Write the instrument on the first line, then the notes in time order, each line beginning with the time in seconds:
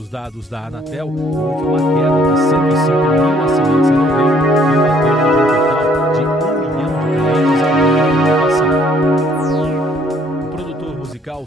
analog synth pad
0.58 D#3
1.10 C#4 F#4
1.37 A#4
1.68 D#5
3.86 G#4
4.00 D#5
4.84 B4 E5
6.47 D#3
6.64 C#4
6.78 F#4
6.94 A#4
7.10 D#5